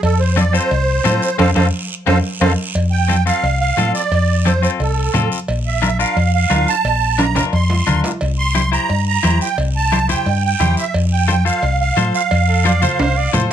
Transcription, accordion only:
0.03 0.20 A4 loud
0.20 0.37 C5 medium
0.38 0.54 D5 medium
0.54 1.37 C5 medium
1.39 1.50 A4 loud
1.39 1.50 C5 loud
1.39 1.50 F5 loud
1.56 1.67 A4 medium
1.56 1.67 C5 medium
1.56 1.67 F5 medium
2.07 2.18 A4 loud
2.07 2.18 C5 loud
2.07 2.18 F5 medium
2.41 2.52 A4 loud
2.41 2.52 C5 loud
2.41 2.52 F5 loud
2.92 3.24 G5 loud
3.26 3.59 F5 loud
3.60 3.92 F5 loud
3.95 4.48 D5 medium
4.46 4.62 C5 medium
4.64 4.71 C5 medium
4.81 5.28 A4 medium
5.66 5.98 E5 medium
6.01 6.32 F5 medium
6.34 6.69 F5 loud
6.69 7.21 A5 loud
7.20 7.35 A#5 loud
7.37 7.45 A#5 medium
7.54 8.01 C6 medium
8.39 8.70 C6 loud
8.73 9.05 A#5 loud
9.08 9.39 A#5 loud
9.42 9.57 G5 loud
9.77 10.08 A5 loud
10.10 10.43 G5 medium
10.45 10.76 G5 loud
10.79 10.94 E5 medium
11.13 11.44 G5 medium
11.47 11.79 F5 medium
11.81 12.13 F5 medium
12.15 13.30 F5 medium

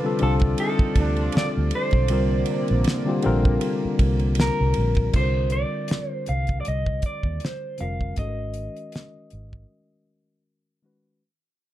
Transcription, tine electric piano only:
0.00 0.02 D3 medium
0.00 0.18 D3 medium
0.00 0.03 G3 medium
0.00 0.19 G3 medium
0.00 0.04 C4 medium
0.00 0.05 F4 medium
0.00 0.06 A4 medium
0.04 0.19 C4 medium
0.04 0.20 F4 medium
0.04 0.20 A4 medium
0.20 1.61 G3 medium
0.20 1.62 C4 medium
0.20 1.61 D4 medium
0.20 1.62 F4 medium
0.20 1.63 A4 medium
2.08 2.98 D3 medium
2.08 2.98 G3 medium
2.08 2.99 C4 medium
2.08 2.99 F4 medium
2.13 3.00 A#4 medium
3.05 3.21 D3 medium
3.05 3.22 G3 medium
3.05 3.22 C4 medium
3.05 3.23 F4 medium
3.05 3.24 G4 medium
3.23 4.64 D3 medium
3.23 4.64 G3 medium
3.23 4.65 C4 medium
3.23 4.66 F4 medium
3.23 4.66 A#4 loud
5.13 6.54 D3 medium
5.13 6.55 G3 medium
5.13 6.55 C4 soft
5.13 6.56 F4 medium
5.17 5.23 A4 medium
5.23 6.59 A#4 medium
7.78 8.14 D3 medium
7.78 8.14 G3 medium
7.78 8.15 C4 medium
7.78 8.16 F4 medium
7.82 8.16 A#4 medium
8.17 9.58 D#3 medium
8.17 9.58 G#3 medium
8.17 9.59 C#4 medium
8.17 9.59 F#4 medium
8.17 8.26 A4 medium
8.27 9.63 A#4 medium
10.82 11.18 D#3 medium
10.82 11.18 G#3 medium
10.82 11.19 C#4 medium
10.82 11.19 F#4 medium
10.82 11.20 B4 medium

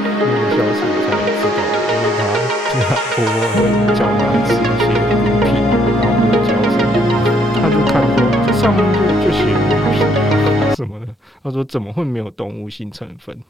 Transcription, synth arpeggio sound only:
0.05 0.09 A#4 medium
0.20 0.27 D#5 medium
0.36 0.42 A#5 medium
0.51 0.60 A#4 medium
0.82 0.88 F5 medium
0.97 1.03 G#4 medium
1.12 1.21 A#4 loud
1.27 1.31 A#4 loud
1.43 1.49 D#5 medium
1.58 1.64 A#5 medium
1.73 1.83 A#4 loud
1.89 1.93 A#4 loud
2.04 2.10 D#5 medium
2.19 2.26 A#5 medium
2.35 2.44 A#4 loud
2.50 2.54 A#4 loud
2.66 2.75 A#4 loud
2.81 2.85 A#4 loud
2.96 3.05 A#4 loud
3.12 3.15 A#4 loud
3.27 3.36 A#4 loud
3.42 3.46 A#4 loud
3.57 3.67 A#4 medium
3.88 3.94 F5 medium
4.04 4.10 G#4 medium
4.19 4.23 A#5 medium
4.34 4.40 A#3 medium
4.50 4.56 A#4 loud
4.64 4.71 C#5 loud
4.80 4.89 A#4 loud
4.95 4.99 A#4 loud
5.11 5.17 D#5 medium
5.26 5.32 A#5 medium
5.42 5.51 A#4 medium
5.72 5.78 F5 medium
5.87 5.93 G#4 medium
6.03 6.06 A#5 medium
6.18 6.24 A#3 medium
6.33 6.39 A#4 loud
6.49 6.55 C#5 loud
6.64 6.73 A#4 loud
6.79 6.83 A#4 loud
6.94 7.00 D#5 medium
7.10 7.16 A#5 medium
7.26 7.34 A#4 medium
7.56 7.62 F5 medium
7.72 7.77 G#4 medium
7.87 7.90 A#5 medium
8.02 8.08 A#3 medium
8.18 8.23 A#4 loud
8.33 8.39 C#5 loud
8.48 8.57 A#4 medium
8.63 8.67 A#4 loud
8.79 8.84 D#5 medium
8.94 9.00 A#5 medium
9.09 9.18 A#4 medium
9.40 9.46 F5 medium
9.55 9.61 G#4 medium
9.71 9.74 A#5 medium
9.86 9.91 A#3 medium
10.01 10.07 A#4 loud
10.16 10.22 C#5 loud
10.31 10.40 A#4 loud
10.46 10.50 A#4 loud
10.62 10.68 D#5 medium

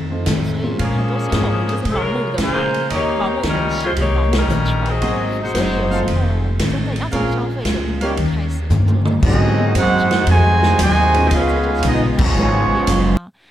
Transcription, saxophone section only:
0.81 1.82 F3 medium
0.81 1.82 A#3 medium
0.81 1.82 C#4 medium
0.81 1.82 G#4 medium
1.88 2.36 G#3 medium
1.88 2.36 F4 medium
1.88 2.36 A#4 medium
1.88 2.36 C#5 medium
2.41 2.89 A#3 medium
2.41 2.89 F4 medium
2.41 2.89 G#4 medium
2.41 2.89 C5 medium
2.94 3.42 A#3 medium
2.94 3.42 D#4 medium
2.94 3.42 G4 medium
2.94 3.42 C#5 loud
3.48 3.82 G3 medium
3.48 3.82 C#4 medium
3.48 3.82 D#4 medium
3.48 3.82 A#4 medium
3.83 3.90 G#3 medium
3.83 3.90 C#4 medium
3.83 3.90 F4 medium
3.83 3.90 C5 medium
4.00 4.32 A#3 medium
4.00 4.32 D#4 medium
4.00 4.32 G4 medium
4.00 4.32 C#5 medium
4.37 4.88 G3 medium
4.37 4.88 C#4 medium
4.37 4.87 D#4 medium
4.37 4.87 A#4 medium
4.89 5.40 F#3 medium
4.89 5.40 C4 medium
4.89 5.40 D#4 medium
4.89 5.40 G#4 medium
5.41 6.05 G#3 medium
5.41 6.41 D#4 medium
5.41 6.05 F#4 medium
5.41 6.41 C5 medium

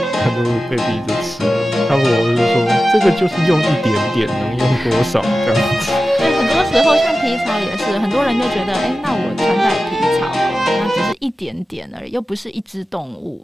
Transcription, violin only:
0.02 0.33 C5 medium
1.44 1.93 C#5 medium
1.92 2.23 D#5 medium
2.37 2.66 F5 medium
2.69 3.02 G5 medium
3.01 3.32 F5 medium
3.34 3.68 D#5 medium
3.66 3.82 C#5 medium
3.83 4.12 C5 medium
5.19 5.25 C5 medium
5.24 5.58 C#5 medium
5.57 5.88 D#5 medium
5.91 6.23 C#5 medium
6.21 6.52 D#5 medium
6.73 7.08 E5 loud
7.06 7.50 F5 medium
7.48 7.79 D#5 medium
7.82 7.89 C5 medium
8.00 8.90 G#4 medium
9.39 9.55 A#4 medium
9.56 9.71 G4 medium
9.69 9.87 G#4 medium
9.88 10.04 A4 medium
10.02 10.20 A#4 medium
10.21 10.35 D#4 soft
10.34 10.51 G4 medium
10.52 10.69 C5 medium
10.67 10.84 A#4 medium
10.85 10.98 B4 medium
10.97 11.13 C5 medium

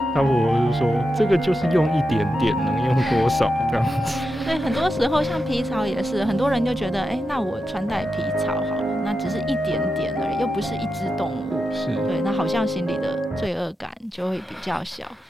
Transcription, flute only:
0.00 0.22 A#5 medium
0.21 0.44 G#5 medium
0.46 0.68 G5 medium
0.69 0.96 F5 medium
0.94 1.19 G5 medium
1.17 1.64 F5 medium
1.63 1.87 D#5 medium
1.85 2.11 G5 medium
2.09 2.35 G#5 medium
2.33 2.59 A#5 medium
2.58 3.08 G#5 medium
3.06 4.31 G5 medium
4.63 6.21 C5 soft
6.26 7.38 C5 soft
7.36 7.86 C#5 soft
7.87 8.80 D#5 medium
8.78 9.27 F5 medium
9.26 10.17 D#5 medium
10.15 10.61 G5 medium
10.62 11.24 F5 medium
11.50 11.97 D#5 medium
11.95 12.87 C5 medium
12.86 13.29 C#5 medium
13.30 13.46 D#5 medium

